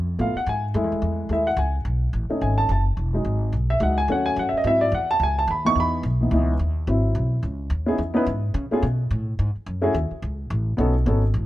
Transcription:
Already playing: F2
0.19 A2 A3 B3 F4 F5
0.35 F#5, muted upright bass stroke
0.46 G#2 G#5
0.74 F#2 G#3 A3 E4
0.83 E2
0.92 C#2
1.02 E2
1.29 D#2 G#3 A3 E4 E5
1.47 F#5
1.57 C#2 G#5
1.85 B1
2.13 A1
2.30 A3 C#4 D#4, muted upright bass stroke
2.41 G#1 G#5
2.58 A5
2.69 F#1 A5
2.97 E1
3.13 F#3 G#3 D#4
3.25 G#1
3.53 B1
3.70 E5
3.80 C#2 F#3 G#3 D#4 F#5
3.98 G#5
4.08 D#2 F#3 A3 C#4 F#5
4.26 G#5
4.36 F#2 F#5
4.49 E5, muted upright bass stroke
4.57 D#5
4.64 G#2 F#3 C4 E4 E5
4.81 D5
4.92 E2 F#5
5.11 A5
5.20 C#2 G#5
5.39 A5
5.47 D#2 B5
5.65 E3 B3 D#4 C#6
5.75 E2
5.80 B5
6.03 B1
6.21 E3 B3 D#4
6.31 C#2 E3 B3 D#4
6.59 D#2
6.87 G#1 F#3 C4 E4
7.15 B1
7.43 C#2
7.70 D#2
7.86 B3 C#4 D#4 E4 G#4
7.98 E2
8.14 B3 C#4 D#4 E4 B4
8.27 G#2
8.54 C#3
8.71 A3 B3 C#4 F4 G#4, muted upright bass stroke
8.82 B2
9.11 A2
9.39 G#2
9.56 muted upright bass stroke
9.66 F#2
9.82 A3 C#4 E4 F#4 G#4
9.94 D#2
10.11 muted upright bass stroke
10.22 C#2
10.50 A1
10.77 B1 B3 C#4 D#4 F#4 A4
11.06 G#1 B3 C#4 D#4 F#4 A4
11.34 A1

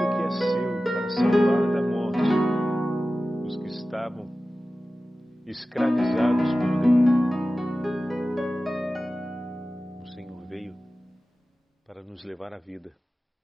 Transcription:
Already playing: B2 F#3 G#3 C#4 D#4 B4 C#5 D#5
0.41 B4
0.86 A#4
1.17 B2 F#3
1.24 G#3
1.29 C#4 G#4
2.13 B2
2.17 D#3
2.22 G#3 D#4
2.30 F#4
5.77 B2 D#4
5.98 F#2
6.17 B2
6.39 D#3
6.60 F#3
6.84 B3
7.06 C#4
7.31 D#4
7.58 F#4
7.84 G#4
8.10 B4
8.37 C#5
8.66 D#5
8.95 F#5

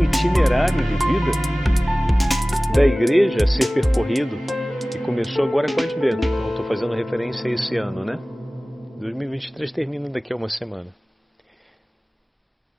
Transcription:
Already playing: D1 D3 C4 D4 F4 C5
0.13 A1 A5, finger snap, snare, closed hi-hat
0.35 D1 C6, kick, closed hi-hat
0.46 closed hi-hat
0.68 closed hi-hat
0.79 cross-stick
1.01 A1 C6, closed hi-hat
1.22 B5
1.33 closed hi-hat
1.44 closed hi-hat
1.66 D1, kick, cross-stick
1.77 closed hi-hat
1.87 A5
2.09 D1, kick
2.20 G#5, snare
2.31 B5, finger snap, snare
2.42 closed hi-hat
2.49 A5, cross-stick, closed hi-hat, open hi-hat
2.56 closed hi-hat
2.64 closed hi-hat
2.69 A3 E4
2.74 C3 A3 C4 A4 C5, kick, closed hi-hat
2.80 C4
2.96 B4
3.07 closed hi-hat
3.40 kick, closed hi-hat
3.61 A4, finger snap, snare, closed hi-hat
3.83 C5, kick, closed hi-hat
3.94 closed hi-hat
4.16 closed hi-hat
4.48 C5, closed hi-hat
4.70 B4
4.81 closed hi-hat
4.92 closed hi-hat
5.24 closed hi-hat
5.35 A4
5.68 G#4, snare
5.78 B4, finger snap, snare
5.90 closed hi-hat
6.01 A4
6.11 A3, closed hi-hat
6.19 B2 C3 A3 E4 A4, snare, floor tom, crash
6.26 B4
6.33 C5

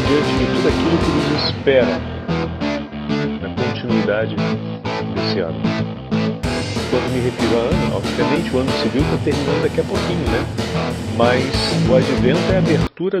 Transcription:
0.05 C2 C3 G3 C4, kick, snare
0.21 C2 C3 G3 C4, snare
0.37 C2 C3 G3 C4, kick
0.52 C2 C3 G3 C4, snare
0.69 F1 F2 C3 F3, kick, snare
0.84 F1 F2 C3 F3
1.00 F1 F2 C3 F3, kick, snare
1.16 D2 F2 C3 F3, snare
1.32 E1 E2 B2 E3
1.48 G1
1.64 E1
1.79 E1 E2 B2 E3
1.96 E1
2.29 E1 E2 B2 E3
2.45 E1
2.60 D2 D3 A3 D4
2.92 D2
3.09 D3 A3 D4
3.24 D2
3.40 F2
3.56 G#1 D3 A3 D4
3.88 A1 A2 E3 A3
4.03 C2
4.20 A1
4.37 A1 A2 E3 A3
4.52 A1
4.84 A1 A2 E3 A3
5.01 A1
5.16 A1 A2 E3 A3
5.48 A1
5.64 A2 E3 A3
5.79 A1
5.96 C2
6.11 A1 A2 E3 A3
6.43 E1 E2 B2 E3, kick, crash
6.59 G1
6.75 E1, snare, open hi-hat
6.91 E1 E2 B2 E3
7.06 E1, open hi-hat
7.39 E1 E2 B2 E3, snare, open hi-hat
7.55 C#2
7.71 D2 D3 A3 D4, kick, open hi-hat
8.03 D2, snare, open hi-hat
8.20 D3 A3 D4
8.35 D2, open hi-hat
8.51 F2
8.67 D2 D3 A3 D4, snare, open hi-hat
8.99 E1 E2 B2 E3, kick, open hi-hat
9.14 G1
9.30 E1, snare, open hi-hat
9.46 E1 E2 B2 E3
9.62 E1, open hi-hat
9.93 E1 E2 B2 E3, snare, open hi-hat
10.10 E1
10.26 E1 E2 B2 E3, kick, open hi-hat
10.57 E1, snare, open hi-hat
10.74 E2 B2 E3
10.89 E1, open hi-hat
11.05 G1
11.21 G1 E2 B2 E3, snare
11.38 snare
11.54 A1 A2 E3 A3, kick, crash
11.69 A1 A2 E3, snare
11.85 A1 A2 E3, kick, ride
12.01 A1 A2 E3 A3, snare
12.17 A1 A2 E3, kick, ride
12.34 A2 E3 A3, snare
12.49 A1 A2 E3, kick, ride
12.65 A2 E3, snare
12.80 F1 F2 C3 F3, kick, ride

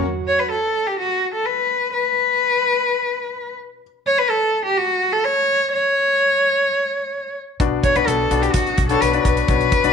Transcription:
Already playing: F#3 F#4
0.28 C#5
0.39 B4
0.51 A4
0.87 G4
0.99 F#4
1.34 A4
1.46 B4
1.93 B4
4.07 C#5
4.18 B4
4.30 A4
4.65 G4
4.77 F#4
5.13 A4
5.25 C#5
5.72 C#5
7.60 B1 B2 D4 F#4 B4 D5, kick, closed hi-hat
7.84 C#5, kick, closed hi-hat
7.95 B1 D4 F#4 B4 D5, closed hi-hat
8.07 B1 A4, closed hi-hat
8.31 B1 D4 F#4 B4 D5, closed hi-hat
8.42 G4, closed hi-hat
8.54 B1 F#4, kick, closed hi-hat
8.67 closed hi-hat
8.78 B1, kick, closed hi-hat
8.89 D4 F#4 A4 B4 C#5, closed hi-hat
9.01 B1 B4, closed hi-hat
9.13 D4 F#4 B4 D5, closed hi-hat
9.25 B1 B4, kick, closed hi-hat
9.37 closed hi-hat
9.48 B1 B2 D4 F#4 B4 C#5, kick, closed hi-hat
9.61 closed hi-hat
9.72 kick, closed hi-hat
9.84 B1 D4 F#4 B4 D5, closed hi-hat

